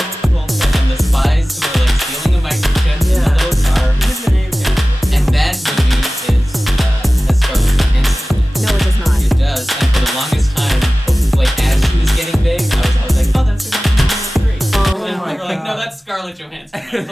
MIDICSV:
0, 0, Header, 1, 3, 480
1, 0, Start_track
1, 0, Tempo, 504202
1, 228, Time_signature, 4, 2, 24, 8
1, 14209, End_track
2, 0, Start_track
2, 0, Title_t, "Analog synth bass"
2, 0, Program_c, 0, 38
2, 230, Note_on_c, 0, 35, 100
2, 317, Note_off_c, 0, 35, 0
2, 602, Note_on_c, 0, 30, 92
2, 678, Note_off_c, 0, 30, 0
2, 950, Note_on_c, 0, 35, 80
2, 1078, Note_on_c, 0, 30, 91
2, 1092, Note_off_c, 0, 35, 0
2, 1156, Note_off_c, 0, 30, 0
2, 1796, Note_on_c, 0, 30, 97
2, 1875, Note_off_c, 0, 30, 0
2, 2148, Note_on_c, 0, 35, 99
2, 2236, Note_off_c, 0, 35, 0
2, 2519, Note_on_c, 0, 30, 92
2, 2596, Note_off_c, 0, 30, 0
2, 2868, Note_on_c, 0, 35, 80
2, 2998, Note_on_c, 0, 30, 91
2, 3012, Note_off_c, 0, 35, 0
2, 3076, Note_off_c, 0, 30, 0
2, 3352, Note_on_c, 0, 30, 100
2, 3895, Note_off_c, 0, 30, 0
2, 4069, Note_on_c, 0, 35, 99
2, 4157, Note_off_c, 0, 35, 0
2, 4441, Note_on_c, 0, 30, 86
2, 4517, Note_off_c, 0, 30, 0
2, 4788, Note_on_c, 0, 35, 82
2, 4915, Note_on_c, 0, 30, 92
2, 4929, Note_off_c, 0, 35, 0
2, 4994, Note_off_c, 0, 30, 0
2, 5636, Note_on_c, 0, 30, 99
2, 5715, Note_off_c, 0, 30, 0
2, 5987, Note_on_c, 0, 35, 100
2, 6076, Note_off_c, 0, 35, 0
2, 6355, Note_on_c, 0, 30, 89
2, 6434, Note_off_c, 0, 30, 0
2, 6708, Note_on_c, 0, 35, 78
2, 6831, Note_on_c, 0, 30, 91
2, 6845, Note_off_c, 0, 35, 0
2, 6912, Note_off_c, 0, 30, 0
2, 7187, Note_on_c, 0, 30, 96
2, 7733, Note_off_c, 0, 30, 0
2, 7907, Note_on_c, 0, 37, 101
2, 7995, Note_off_c, 0, 37, 0
2, 8276, Note_on_c, 0, 32, 90
2, 8355, Note_off_c, 0, 32, 0
2, 8627, Note_on_c, 0, 37, 81
2, 8756, Note_on_c, 0, 32, 93
2, 8770, Note_off_c, 0, 37, 0
2, 8835, Note_off_c, 0, 32, 0
2, 9474, Note_on_c, 0, 32, 100
2, 9554, Note_off_c, 0, 32, 0
2, 9830, Note_on_c, 0, 37, 98
2, 9917, Note_off_c, 0, 37, 0
2, 10195, Note_on_c, 0, 32, 90
2, 10274, Note_off_c, 0, 32, 0
2, 10550, Note_on_c, 0, 37, 82
2, 10676, Note_on_c, 0, 32, 93
2, 10690, Note_off_c, 0, 37, 0
2, 10755, Note_off_c, 0, 32, 0
2, 11030, Note_on_c, 0, 32, 100
2, 11574, Note_off_c, 0, 32, 0
2, 11750, Note_on_c, 0, 37, 100
2, 11837, Note_off_c, 0, 37, 0
2, 12114, Note_on_c, 0, 32, 90
2, 12194, Note_off_c, 0, 32, 0
2, 12469, Note_on_c, 0, 37, 82
2, 12595, Note_on_c, 0, 32, 92
2, 12609, Note_off_c, 0, 37, 0
2, 12674, Note_off_c, 0, 32, 0
2, 13312, Note_on_c, 0, 32, 97
2, 13393, Note_off_c, 0, 32, 0
2, 13670, Note_on_c, 0, 37, 102
2, 13757, Note_off_c, 0, 37, 0
2, 14035, Note_on_c, 0, 32, 88
2, 14114, Note_off_c, 0, 32, 0
2, 14209, End_track
3, 0, Start_track
3, 0, Title_t, "Drums"
3, 115, Note_on_c, 9, 82, 50
3, 210, Note_off_c, 9, 82, 0
3, 227, Note_on_c, 9, 45, 73
3, 228, Note_on_c, 9, 82, 39
3, 229, Note_on_c, 9, 36, 116
3, 322, Note_off_c, 9, 45, 0
3, 323, Note_off_c, 9, 82, 0
3, 324, Note_off_c, 9, 36, 0
3, 466, Note_on_c, 9, 45, 75
3, 466, Note_on_c, 9, 46, 93
3, 466, Note_on_c, 9, 82, 90
3, 561, Note_off_c, 9, 45, 0
3, 561, Note_off_c, 9, 46, 0
3, 561, Note_off_c, 9, 82, 0
3, 592, Note_on_c, 9, 39, 88
3, 593, Note_on_c, 9, 82, 52
3, 687, Note_off_c, 9, 39, 0
3, 688, Note_off_c, 9, 82, 0
3, 707, Note_on_c, 9, 39, 102
3, 708, Note_on_c, 9, 82, 38
3, 709, Note_on_c, 9, 36, 124
3, 802, Note_off_c, 9, 39, 0
3, 803, Note_off_c, 9, 82, 0
3, 804, Note_off_c, 9, 36, 0
3, 946, Note_on_c, 9, 46, 91
3, 946, Note_on_c, 9, 82, 93
3, 948, Note_on_c, 9, 36, 59
3, 1041, Note_off_c, 9, 46, 0
3, 1042, Note_off_c, 9, 82, 0
3, 1043, Note_off_c, 9, 36, 0
3, 1073, Note_on_c, 9, 82, 53
3, 1168, Note_off_c, 9, 82, 0
3, 1186, Note_on_c, 9, 45, 85
3, 1187, Note_on_c, 9, 82, 38
3, 1188, Note_on_c, 9, 36, 113
3, 1282, Note_off_c, 9, 45, 0
3, 1282, Note_off_c, 9, 82, 0
3, 1284, Note_off_c, 9, 36, 0
3, 1427, Note_on_c, 9, 46, 96
3, 1427, Note_on_c, 9, 82, 94
3, 1522, Note_off_c, 9, 46, 0
3, 1522, Note_off_c, 9, 82, 0
3, 1553, Note_on_c, 9, 39, 94
3, 1553, Note_on_c, 9, 82, 52
3, 1648, Note_off_c, 9, 39, 0
3, 1648, Note_off_c, 9, 82, 0
3, 1668, Note_on_c, 9, 36, 119
3, 1669, Note_on_c, 9, 39, 100
3, 1670, Note_on_c, 9, 82, 38
3, 1763, Note_off_c, 9, 36, 0
3, 1764, Note_off_c, 9, 39, 0
3, 1765, Note_off_c, 9, 82, 0
3, 1793, Note_on_c, 9, 39, 94
3, 1888, Note_off_c, 9, 39, 0
3, 1908, Note_on_c, 9, 39, 98
3, 1908, Note_on_c, 9, 46, 94
3, 1908, Note_on_c, 9, 82, 93
3, 2003, Note_off_c, 9, 39, 0
3, 2003, Note_off_c, 9, 46, 0
3, 2004, Note_off_c, 9, 82, 0
3, 2035, Note_on_c, 9, 46, 54
3, 2035, Note_on_c, 9, 82, 53
3, 2130, Note_off_c, 9, 46, 0
3, 2131, Note_off_c, 9, 82, 0
3, 2147, Note_on_c, 9, 36, 122
3, 2148, Note_on_c, 9, 45, 75
3, 2148, Note_on_c, 9, 82, 41
3, 2242, Note_off_c, 9, 36, 0
3, 2243, Note_off_c, 9, 45, 0
3, 2243, Note_off_c, 9, 82, 0
3, 2387, Note_on_c, 9, 45, 75
3, 2387, Note_on_c, 9, 46, 90
3, 2388, Note_on_c, 9, 82, 93
3, 2482, Note_off_c, 9, 45, 0
3, 2482, Note_off_c, 9, 46, 0
3, 2483, Note_off_c, 9, 82, 0
3, 2515, Note_on_c, 9, 39, 89
3, 2516, Note_on_c, 9, 82, 56
3, 2610, Note_off_c, 9, 39, 0
3, 2611, Note_off_c, 9, 82, 0
3, 2627, Note_on_c, 9, 36, 126
3, 2631, Note_on_c, 9, 39, 96
3, 2632, Note_on_c, 9, 82, 40
3, 2722, Note_off_c, 9, 36, 0
3, 2727, Note_off_c, 9, 39, 0
3, 2727, Note_off_c, 9, 82, 0
3, 2867, Note_on_c, 9, 36, 61
3, 2869, Note_on_c, 9, 46, 90
3, 2870, Note_on_c, 9, 82, 96
3, 2962, Note_off_c, 9, 36, 0
3, 2964, Note_off_c, 9, 46, 0
3, 2965, Note_off_c, 9, 82, 0
3, 2994, Note_on_c, 9, 82, 56
3, 3090, Note_off_c, 9, 82, 0
3, 3108, Note_on_c, 9, 36, 119
3, 3109, Note_on_c, 9, 82, 42
3, 3203, Note_off_c, 9, 36, 0
3, 3204, Note_off_c, 9, 82, 0
3, 3233, Note_on_c, 9, 39, 86
3, 3329, Note_off_c, 9, 39, 0
3, 3349, Note_on_c, 9, 45, 80
3, 3349, Note_on_c, 9, 46, 90
3, 3349, Note_on_c, 9, 82, 98
3, 3444, Note_off_c, 9, 45, 0
3, 3444, Note_off_c, 9, 46, 0
3, 3444, Note_off_c, 9, 82, 0
3, 3475, Note_on_c, 9, 39, 30
3, 3476, Note_on_c, 9, 82, 54
3, 3571, Note_off_c, 9, 39, 0
3, 3571, Note_off_c, 9, 82, 0
3, 3588, Note_on_c, 9, 36, 125
3, 3588, Note_on_c, 9, 39, 91
3, 3588, Note_on_c, 9, 82, 39
3, 3683, Note_off_c, 9, 36, 0
3, 3683, Note_off_c, 9, 39, 0
3, 3684, Note_off_c, 9, 82, 0
3, 3830, Note_on_c, 9, 39, 97
3, 3830, Note_on_c, 9, 46, 93
3, 3830, Note_on_c, 9, 82, 97
3, 3925, Note_off_c, 9, 39, 0
3, 3925, Note_off_c, 9, 46, 0
3, 3925, Note_off_c, 9, 82, 0
3, 3957, Note_on_c, 9, 82, 55
3, 4052, Note_off_c, 9, 82, 0
3, 4067, Note_on_c, 9, 36, 126
3, 4069, Note_on_c, 9, 45, 76
3, 4070, Note_on_c, 9, 82, 41
3, 4162, Note_off_c, 9, 36, 0
3, 4165, Note_off_c, 9, 45, 0
3, 4165, Note_off_c, 9, 82, 0
3, 4309, Note_on_c, 9, 45, 77
3, 4309, Note_on_c, 9, 46, 87
3, 4310, Note_on_c, 9, 82, 96
3, 4405, Note_off_c, 9, 45, 0
3, 4405, Note_off_c, 9, 46, 0
3, 4405, Note_off_c, 9, 82, 0
3, 4434, Note_on_c, 9, 39, 85
3, 4435, Note_on_c, 9, 82, 57
3, 4530, Note_off_c, 9, 39, 0
3, 4530, Note_off_c, 9, 82, 0
3, 4546, Note_on_c, 9, 36, 127
3, 4549, Note_on_c, 9, 39, 95
3, 4550, Note_on_c, 9, 82, 41
3, 4641, Note_off_c, 9, 36, 0
3, 4644, Note_off_c, 9, 39, 0
3, 4645, Note_off_c, 9, 82, 0
3, 4786, Note_on_c, 9, 36, 63
3, 4788, Note_on_c, 9, 46, 88
3, 4788, Note_on_c, 9, 82, 98
3, 4882, Note_off_c, 9, 36, 0
3, 4883, Note_off_c, 9, 46, 0
3, 4884, Note_off_c, 9, 82, 0
3, 4913, Note_on_c, 9, 82, 57
3, 5009, Note_off_c, 9, 82, 0
3, 5026, Note_on_c, 9, 36, 124
3, 5029, Note_on_c, 9, 45, 89
3, 5030, Note_on_c, 9, 82, 42
3, 5122, Note_off_c, 9, 36, 0
3, 5124, Note_off_c, 9, 45, 0
3, 5125, Note_off_c, 9, 82, 0
3, 5266, Note_on_c, 9, 46, 88
3, 5266, Note_on_c, 9, 82, 100
3, 5361, Note_off_c, 9, 46, 0
3, 5361, Note_off_c, 9, 82, 0
3, 5394, Note_on_c, 9, 39, 92
3, 5394, Note_on_c, 9, 82, 55
3, 5489, Note_off_c, 9, 39, 0
3, 5489, Note_off_c, 9, 82, 0
3, 5506, Note_on_c, 9, 36, 124
3, 5508, Note_on_c, 9, 39, 96
3, 5509, Note_on_c, 9, 82, 39
3, 5601, Note_off_c, 9, 36, 0
3, 5603, Note_off_c, 9, 39, 0
3, 5604, Note_off_c, 9, 82, 0
3, 5634, Note_on_c, 9, 39, 93
3, 5729, Note_off_c, 9, 39, 0
3, 5750, Note_on_c, 9, 39, 99
3, 5750, Note_on_c, 9, 46, 88
3, 5750, Note_on_c, 9, 82, 99
3, 5845, Note_off_c, 9, 39, 0
3, 5845, Note_off_c, 9, 46, 0
3, 5846, Note_off_c, 9, 82, 0
3, 5877, Note_on_c, 9, 46, 52
3, 5877, Note_on_c, 9, 82, 55
3, 5972, Note_off_c, 9, 46, 0
3, 5973, Note_off_c, 9, 82, 0
3, 5986, Note_on_c, 9, 36, 122
3, 5989, Note_on_c, 9, 45, 81
3, 5989, Note_on_c, 9, 82, 41
3, 6081, Note_off_c, 9, 36, 0
3, 6084, Note_off_c, 9, 45, 0
3, 6085, Note_off_c, 9, 82, 0
3, 6231, Note_on_c, 9, 45, 78
3, 6231, Note_on_c, 9, 46, 84
3, 6231, Note_on_c, 9, 82, 94
3, 6326, Note_off_c, 9, 45, 0
3, 6326, Note_off_c, 9, 46, 0
3, 6326, Note_off_c, 9, 82, 0
3, 6355, Note_on_c, 9, 39, 84
3, 6356, Note_on_c, 9, 82, 56
3, 6450, Note_off_c, 9, 39, 0
3, 6451, Note_off_c, 9, 82, 0
3, 6466, Note_on_c, 9, 36, 127
3, 6468, Note_on_c, 9, 39, 99
3, 6468, Note_on_c, 9, 82, 40
3, 6561, Note_off_c, 9, 36, 0
3, 6563, Note_off_c, 9, 39, 0
3, 6564, Note_off_c, 9, 82, 0
3, 6706, Note_on_c, 9, 36, 64
3, 6706, Note_on_c, 9, 46, 87
3, 6707, Note_on_c, 9, 82, 99
3, 6801, Note_off_c, 9, 36, 0
3, 6801, Note_off_c, 9, 46, 0
3, 6802, Note_off_c, 9, 82, 0
3, 6832, Note_on_c, 9, 82, 57
3, 6927, Note_off_c, 9, 82, 0
3, 6944, Note_on_c, 9, 82, 41
3, 6945, Note_on_c, 9, 36, 122
3, 7039, Note_off_c, 9, 82, 0
3, 7040, Note_off_c, 9, 36, 0
3, 7071, Note_on_c, 9, 39, 82
3, 7166, Note_off_c, 9, 39, 0
3, 7187, Note_on_c, 9, 45, 86
3, 7187, Note_on_c, 9, 46, 86
3, 7188, Note_on_c, 9, 82, 96
3, 7282, Note_off_c, 9, 45, 0
3, 7282, Note_off_c, 9, 46, 0
3, 7283, Note_off_c, 9, 82, 0
3, 7312, Note_on_c, 9, 39, 30
3, 7313, Note_on_c, 9, 82, 53
3, 7407, Note_off_c, 9, 39, 0
3, 7408, Note_off_c, 9, 82, 0
3, 7426, Note_on_c, 9, 36, 122
3, 7426, Note_on_c, 9, 39, 96
3, 7427, Note_on_c, 9, 82, 40
3, 7521, Note_off_c, 9, 36, 0
3, 7522, Note_off_c, 9, 39, 0
3, 7522, Note_off_c, 9, 82, 0
3, 7666, Note_on_c, 9, 39, 92
3, 7666, Note_on_c, 9, 46, 85
3, 7666, Note_on_c, 9, 82, 97
3, 7761, Note_off_c, 9, 39, 0
3, 7761, Note_off_c, 9, 46, 0
3, 7762, Note_off_c, 9, 82, 0
3, 7790, Note_on_c, 9, 82, 54
3, 7885, Note_off_c, 9, 82, 0
3, 7904, Note_on_c, 9, 45, 82
3, 7905, Note_on_c, 9, 82, 40
3, 7906, Note_on_c, 9, 36, 120
3, 7999, Note_off_c, 9, 45, 0
3, 8000, Note_off_c, 9, 82, 0
3, 8001, Note_off_c, 9, 36, 0
3, 8143, Note_on_c, 9, 45, 81
3, 8143, Note_on_c, 9, 46, 84
3, 8144, Note_on_c, 9, 82, 91
3, 8239, Note_off_c, 9, 45, 0
3, 8239, Note_off_c, 9, 46, 0
3, 8239, Note_off_c, 9, 82, 0
3, 8268, Note_on_c, 9, 39, 82
3, 8268, Note_on_c, 9, 82, 52
3, 8363, Note_off_c, 9, 39, 0
3, 8363, Note_off_c, 9, 82, 0
3, 8383, Note_on_c, 9, 39, 100
3, 8383, Note_on_c, 9, 82, 38
3, 8386, Note_on_c, 9, 36, 121
3, 8478, Note_off_c, 9, 39, 0
3, 8479, Note_off_c, 9, 82, 0
3, 8481, Note_off_c, 9, 36, 0
3, 8624, Note_on_c, 9, 46, 86
3, 8625, Note_on_c, 9, 82, 94
3, 8626, Note_on_c, 9, 36, 61
3, 8720, Note_off_c, 9, 46, 0
3, 8720, Note_off_c, 9, 82, 0
3, 8721, Note_off_c, 9, 36, 0
3, 8751, Note_on_c, 9, 82, 54
3, 8846, Note_off_c, 9, 82, 0
3, 8863, Note_on_c, 9, 45, 99
3, 8864, Note_on_c, 9, 82, 39
3, 8866, Note_on_c, 9, 36, 115
3, 8959, Note_off_c, 9, 45, 0
3, 8959, Note_off_c, 9, 82, 0
3, 8962, Note_off_c, 9, 36, 0
3, 9105, Note_on_c, 9, 46, 86
3, 9105, Note_on_c, 9, 82, 91
3, 9200, Note_off_c, 9, 46, 0
3, 9201, Note_off_c, 9, 82, 0
3, 9233, Note_on_c, 9, 39, 86
3, 9233, Note_on_c, 9, 82, 52
3, 9328, Note_off_c, 9, 39, 0
3, 9328, Note_off_c, 9, 82, 0
3, 9347, Note_on_c, 9, 36, 117
3, 9347, Note_on_c, 9, 39, 96
3, 9347, Note_on_c, 9, 82, 39
3, 9442, Note_off_c, 9, 36, 0
3, 9442, Note_off_c, 9, 39, 0
3, 9443, Note_off_c, 9, 82, 0
3, 9473, Note_on_c, 9, 39, 88
3, 9568, Note_off_c, 9, 39, 0
3, 9588, Note_on_c, 9, 39, 89
3, 9588, Note_on_c, 9, 46, 89
3, 9589, Note_on_c, 9, 82, 93
3, 9683, Note_off_c, 9, 39, 0
3, 9683, Note_off_c, 9, 46, 0
3, 9684, Note_off_c, 9, 82, 0
3, 9714, Note_on_c, 9, 46, 51
3, 9714, Note_on_c, 9, 82, 53
3, 9809, Note_off_c, 9, 46, 0
3, 9810, Note_off_c, 9, 82, 0
3, 9828, Note_on_c, 9, 36, 116
3, 9829, Note_on_c, 9, 45, 81
3, 9830, Note_on_c, 9, 82, 39
3, 9923, Note_off_c, 9, 36, 0
3, 9924, Note_off_c, 9, 45, 0
3, 9925, Note_off_c, 9, 82, 0
3, 10066, Note_on_c, 9, 45, 81
3, 10066, Note_on_c, 9, 46, 89
3, 10067, Note_on_c, 9, 82, 89
3, 10161, Note_off_c, 9, 45, 0
3, 10161, Note_off_c, 9, 46, 0
3, 10162, Note_off_c, 9, 82, 0
3, 10193, Note_on_c, 9, 39, 80
3, 10194, Note_on_c, 9, 82, 51
3, 10289, Note_off_c, 9, 39, 0
3, 10289, Note_off_c, 9, 82, 0
3, 10307, Note_on_c, 9, 36, 120
3, 10308, Note_on_c, 9, 39, 105
3, 10308, Note_on_c, 9, 82, 38
3, 10403, Note_off_c, 9, 36, 0
3, 10403, Note_off_c, 9, 39, 0
3, 10403, Note_off_c, 9, 82, 0
3, 10547, Note_on_c, 9, 46, 89
3, 10548, Note_on_c, 9, 82, 89
3, 10549, Note_on_c, 9, 36, 58
3, 10643, Note_off_c, 9, 46, 0
3, 10643, Note_off_c, 9, 82, 0
3, 10644, Note_off_c, 9, 36, 0
3, 10673, Note_on_c, 9, 82, 52
3, 10768, Note_off_c, 9, 82, 0
3, 10787, Note_on_c, 9, 82, 39
3, 10789, Note_on_c, 9, 36, 114
3, 10882, Note_off_c, 9, 82, 0
3, 10884, Note_off_c, 9, 36, 0
3, 10912, Note_on_c, 9, 39, 78
3, 11007, Note_off_c, 9, 39, 0
3, 11024, Note_on_c, 9, 45, 87
3, 11024, Note_on_c, 9, 46, 91
3, 11025, Note_on_c, 9, 82, 89
3, 11119, Note_off_c, 9, 45, 0
3, 11119, Note_off_c, 9, 46, 0
3, 11120, Note_off_c, 9, 82, 0
3, 11152, Note_on_c, 9, 39, 33
3, 11153, Note_on_c, 9, 82, 52
3, 11247, Note_off_c, 9, 39, 0
3, 11248, Note_off_c, 9, 82, 0
3, 11267, Note_on_c, 9, 39, 106
3, 11267, Note_on_c, 9, 82, 37
3, 11269, Note_on_c, 9, 36, 112
3, 11362, Note_off_c, 9, 39, 0
3, 11363, Note_off_c, 9, 82, 0
3, 11364, Note_off_c, 9, 36, 0
3, 11504, Note_on_c, 9, 39, 90
3, 11504, Note_on_c, 9, 46, 92
3, 11504, Note_on_c, 9, 82, 91
3, 11599, Note_off_c, 9, 39, 0
3, 11599, Note_off_c, 9, 46, 0
3, 11600, Note_off_c, 9, 82, 0
3, 11633, Note_on_c, 9, 82, 52
3, 11728, Note_off_c, 9, 82, 0
3, 11746, Note_on_c, 9, 45, 82
3, 11746, Note_on_c, 9, 82, 38
3, 11749, Note_on_c, 9, 36, 113
3, 11841, Note_off_c, 9, 45, 0
3, 11842, Note_off_c, 9, 82, 0
3, 11844, Note_off_c, 9, 36, 0
3, 11985, Note_on_c, 9, 45, 82
3, 11985, Note_on_c, 9, 46, 91
3, 11985, Note_on_c, 9, 82, 90
3, 12080, Note_off_c, 9, 45, 0
3, 12080, Note_off_c, 9, 46, 0
3, 12080, Note_off_c, 9, 82, 0
3, 12111, Note_on_c, 9, 39, 82
3, 12111, Note_on_c, 9, 82, 52
3, 12206, Note_off_c, 9, 39, 0
3, 12206, Note_off_c, 9, 82, 0
3, 12227, Note_on_c, 9, 39, 104
3, 12227, Note_on_c, 9, 82, 37
3, 12228, Note_on_c, 9, 36, 114
3, 12322, Note_off_c, 9, 39, 0
3, 12322, Note_off_c, 9, 82, 0
3, 12323, Note_off_c, 9, 36, 0
3, 12467, Note_on_c, 9, 46, 93
3, 12467, Note_on_c, 9, 82, 86
3, 12469, Note_on_c, 9, 36, 56
3, 12562, Note_off_c, 9, 46, 0
3, 12562, Note_off_c, 9, 82, 0
3, 12564, Note_off_c, 9, 36, 0
3, 12595, Note_on_c, 9, 82, 50
3, 12690, Note_off_c, 9, 82, 0
3, 12708, Note_on_c, 9, 45, 95
3, 12709, Note_on_c, 9, 36, 107
3, 12709, Note_on_c, 9, 82, 38
3, 12804, Note_off_c, 9, 36, 0
3, 12804, Note_off_c, 9, 45, 0
3, 12804, Note_off_c, 9, 82, 0
3, 12947, Note_on_c, 9, 46, 93
3, 12948, Note_on_c, 9, 82, 90
3, 13042, Note_off_c, 9, 46, 0
3, 13043, Note_off_c, 9, 82, 0
3, 13076, Note_on_c, 9, 39, 89
3, 13076, Note_on_c, 9, 82, 49
3, 13171, Note_off_c, 9, 39, 0
3, 13171, Note_off_c, 9, 82, 0
3, 13188, Note_on_c, 9, 39, 104
3, 13188, Note_on_c, 9, 82, 37
3, 13189, Note_on_c, 9, 36, 112
3, 13283, Note_off_c, 9, 39, 0
3, 13283, Note_off_c, 9, 82, 0
3, 13284, Note_off_c, 9, 36, 0
3, 13312, Note_on_c, 9, 39, 90
3, 13407, Note_off_c, 9, 39, 0
3, 13426, Note_on_c, 9, 39, 93
3, 13426, Note_on_c, 9, 46, 95
3, 13427, Note_on_c, 9, 82, 89
3, 13521, Note_off_c, 9, 39, 0
3, 13521, Note_off_c, 9, 46, 0
3, 13522, Note_off_c, 9, 82, 0
3, 13553, Note_on_c, 9, 46, 54
3, 13554, Note_on_c, 9, 82, 50
3, 13649, Note_off_c, 9, 46, 0
3, 13649, Note_off_c, 9, 82, 0
3, 13666, Note_on_c, 9, 45, 79
3, 13667, Note_on_c, 9, 82, 38
3, 13669, Note_on_c, 9, 36, 117
3, 13762, Note_off_c, 9, 45, 0
3, 13762, Note_off_c, 9, 82, 0
3, 13764, Note_off_c, 9, 36, 0
3, 13906, Note_on_c, 9, 45, 77
3, 13906, Note_on_c, 9, 46, 96
3, 13907, Note_on_c, 9, 82, 88
3, 14002, Note_off_c, 9, 45, 0
3, 14002, Note_off_c, 9, 46, 0
3, 14002, Note_off_c, 9, 82, 0
3, 14032, Note_on_c, 9, 39, 89
3, 14033, Note_on_c, 9, 82, 53
3, 14128, Note_off_c, 9, 39, 0
3, 14128, Note_off_c, 9, 82, 0
3, 14146, Note_on_c, 9, 39, 102
3, 14147, Note_on_c, 9, 82, 38
3, 14148, Note_on_c, 9, 36, 122
3, 14209, Note_off_c, 9, 36, 0
3, 14209, Note_off_c, 9, 39, 0
3, 14209, Note_off_c, 9, 82, 0
3, 14209, End_track
0, 0, End_of_file